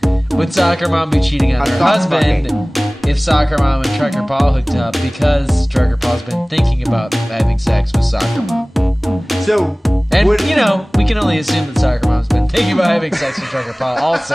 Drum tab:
HH |x-x-x-x-x-x-x-x-|x-x-x-x-x-x-x-x-|x-x-x-x-x-x-x-x-|x-x-x-x-x-x-x-x-|
SD |----o-------o---|----o-------o---|----o-------o---|----o-------o---|
T2 |--o----------o--|--o----------o--|--o-------------|--o----------o--|
BD |o-------o-o-----|o-----o-o-o-----|o-----o-o-o-----|o-----o-o-o-----|

HH |x-x-x-x-x-x-x-x-|x-x-x-x-x-x-x-x-|
SD |----o-------o---|----o-------o---|
T2 |--o----------o--|--o----------o--|
BD |o-------o-o-----|o-----o-o-o-----|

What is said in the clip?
would soccer mom be cheating on A her husband fucking. if soccer mom and Trucker Paul hooked up because Trucker Paul's been thinking about having sex with soccer mom? so And would, you know, we can only assume that soccer mom's been thinking about having sex with Trucker Paul also.